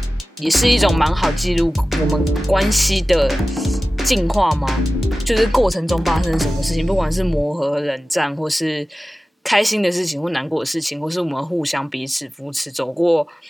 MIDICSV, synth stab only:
0, 0, Header, 1, 2, 480
1, 0, Start_track
1, 0, Tempo, 344828
1, 1237, Time_signature, 4, 2, 24, 8
1, 16538, End_track
2, 0, Start_track
2, 0, Title_t, "Synth stab"
2, 0, Program_c, 0, 62
2, 872, Note_on_c, 0, 55, 90
2, 877, Note_on_c, 0, 59, 80
2, 881, Note_on_c, 0, 62, 83
2, 887, Note_on_c, 0, 64, 80
2, 892, Note_on_c, 0, 67, 99
2, 1087, Note_off_c, 0, 55, 0
2, 1089, Note_off_c, 0, 59, 0
2, 1092, Note_off_c, 0, 62, 0
2, 1095, Note_off_c, 0, 64, 0
2, 1097, Note_off_c, 0, 67, 0
2, 1111, Note_on_c, 0, 55, 80
2, 1117, Note_on_c, 0, 59, 74
2, 1120, Note_on_c, 0, 62, 72
2, 1126, Note_on_c, 0, 64, 73
2, 1133, Note_on_c, 0, 67, 87
2, 1215, Note_off_c, 0, 55, 0
2, 1218, Note_off_c, 0, 59, 0
2, 1220, Note_off_c, 0, 62, 0
2, 1223, Note_off_c, 0, 64, 0
2, 1226, Note_off_c, 0, 67, 0
2, 1226, Note_on_c, 0, 53, 84
2, 1231, Note_on_c, 0, 60, 78
2, 1236, Note_on_c, 0, 62, 79
2, 1241, Note_on_c, 0, 64, 81
2, 1247, Note_on_c, 0, 69, 96
2, 1352, Note_off_c, 0, 53, 0
2, 1354, Note_off_c, 0, 60, 0
2, 1357, Note_off_c, 0, 62, 0
2, 1359, Note_off_c, 0, 64, 0
2, 1362, Note_off_c, 0, 69, 0
2, 2792, Note_on_c, 0, 53, 90
2, 2799, Note_on_c, 0, 60, 83
2, 2804, Note_on_c, 0, 62, 85
2, 2809, Note_on_c, 0, 64, 81
2, 2814, Note_on_c, 0, 69, 98
2, 3007, Note_off_c, 0, 53, 0
2, 3011, Note_off_c, 0, 60, 0
2, 3013, Note_off_c, 0, 62, 0
2, 3016, Note_off_c, 0, 64, 0
2, 3018, Note_off_c, 0, 69, 0
2, 3031, Note_on_c, 0, 53, 82
2, 3037, Note_on_c, 0, 60, 72
2, 3042, Note_on_c, 0, 62, 74
2, 3048, Note_on_c, 0, 64, 74
2, 3052, Note_on_c, 0, 69, 89
2, 3135, Note_off_c, 0, 53, 0
2, 3139, Note_off_c, 0, 60, 0
2, 3141, Note_off_c, 0, 62, 0
2, 3144, Note_off_c, 0, 64, 0
2, 3146, Note_off_c, 0, 69, 0
2, 3150, Note_on_c, 0, 55, 87
2, 3155, Note_on_c, 0, 59, 79
2, 3161, Note_on_c, 0, 62, 80
2, 3165, Note_on_c, 0, 65, 79
2, 3170, Note_on_c, 0, 69, 95
2, 3274, Note_off_c, 0, 55, 0
2, 3276, Note_off_c, 0, 59, 0
2, 3279, Note_off_c, 0, 62, 0
2, 3281, Note_off_c, 0, 65, 0
2, 3284, Note_off_c, 0, 69, 0
2, 4710, Note_on_c, 0, 55, 91
2, 4715, Note_on_c, 0, 60, 82
2, 4720, Note_on_c, 0, 62, 82
2, 4725, Note_on_c, 0, 65, 83
2, 4730, Note_on_c, 0, 69, 100
2, 4926, Note_off_c, 0, 55, 0
2, 4929, Note_off_c, 0, 60, 0
2, 4931, Note_off_c, 0, 62, 0
2, 4934, Note_off_c, 0, 65, 0
2, 4936, Note_off_c, 0, 69, 0
2, 4952, Note_on_c, 0, 55, 79
2, 4959, Note_on_c, 0, 60, 72
2, 4963, Note_on_c, 0, 62, 74
2, 4969, Note_on_c, 0, 65, 75
2, 4974, Note_on_c, 0, 69, 91
2, 5051, Note_off_c, 0, 55, 0
2, 5056, Note_off_c, 0, 60, 0
2, 5061, Note_off_c, 0, 62, 0
2, 5064, Note_off_c, 0, 65, 0
2, 5067, Note_off_c, 0, 69, 0
2, 5068, Note_on_c, 0, 55, 88
2, 5073, Note_on_c, 0, 60, 81
2, 5078, Note_on_c, 0, 62, 77
2, 5083, Note_on_c, 0, 65, 79
2, 5088, Note_on_c, 0, 69, 96
2, 5193, Note_off_c, 0, 55, 0
2, 5195, Note_off_c, 0, 60, 0
2, 5198, Note_off_c, 0, 62, 0
2, 5200, Note_off_c, 0, 65, 0
2, 5203, Note_off_c, 0, 69, 0
2, 6632, Note_on_c, 0, 55, 91
2, 6636, Note_on_c, 0, 60, 80
2, 6643, Note_on_c, 0, 62, 82
2, 6648, Note_on_c, 0, 65, 82
2, 6651, Note_on_c, 0, 69, 99
2, 6847, Note_off_c, 0, 55, 0
2, 6849, Note_off_c, 0, 60, 0
2, 6853, Note_off_c, 0, 62, 0
2, 6855, Note_off_c, 0, 65, 0
2, 6857, Note_off_c, 0, 69, 0
2, 6871, Note_on_c, 0, 55, 80
2, 6876, Note_on_c, 0, 60, 72
2, 6881, Note_on_c, 0, 62, 71
2, 6886, Note_on_c, 0, 65, 71
2, 6892, Note_on_c, 0, 69, 87
2, 6972, Note_off_c, 0, 55, 0
2, 6978, Note_off_c, 0, 60, 0
2, 6980, Note_off_c, 0, 62, 0
2, 6983, Note_off_c, 0, 65, 0
2, 6986, Note_off_c, 0, 69, 0
2, 6988, Note_on_c, 0, 55, 85
2, 6993, Note_on_c, 0, 59, 80
2, 6998, Note_on_c, 0, 62, 79
2, 7004, Note_on_c, 0, 64, 78
2, 7008, Note_on_c, 0, 67, 95
2, 7113, Note_off_c, 0, 55, 0
2, 7115, Note_off_c, 0, 59, 0
2, 7118, Note_off_c, 0, 62, 0
2, 7121, Note_off_c, 0, 64, 0
2, 7123, Note_off_c, 0, 67, 0
2, 8185, Note_on_c, 0, 55, 80
2, 8190, Note_on_c, 0, 59, 75
2, 8194, Note_on_c, 0, 62, 76
2, 8200, Note_on_c, 0, 64, 74
2, 8205, Note_on_c, 0, 67, 89
2, 8379, Note_off_c, 0, 55, 0
2, 8382, Note_off_c, 0, 59, 0
2, 8384, Note_off_c, 0, 62, 0
2, 8387, Note_off_c, 0, 64, 0
2, 8389, Note_off_c, 0, 67, 0
2, 8889, Note_on_c, 0, 53, 85
2, 8903, Note_on_c, 0, 60, 75
2, 8918, Note_on_c, 0, 62, 74
2, 8932, Note_on_c, 0, 64, 77
2, 8949, Note_on_c, 0, 69, 91
2, 14651, Note_off_c, 0, 53, 0
2, 14665, Note_off_c, 0, 60, 0
2, 14680, Note_off_c, 0, 62, 0
2, 14694, Note_off_c, 0, 64, 0
2, 14711, Note_off_c, 0, 69, 0
2, 16538, End_track
0, 0, End_of_file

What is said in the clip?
也是一种蛮好记录我们关系的进化吗？就是过程中发生什么事情，不管是磨合、冷战，或是开心的事情，或难过的事情，或是我们互相彼此扶持，走过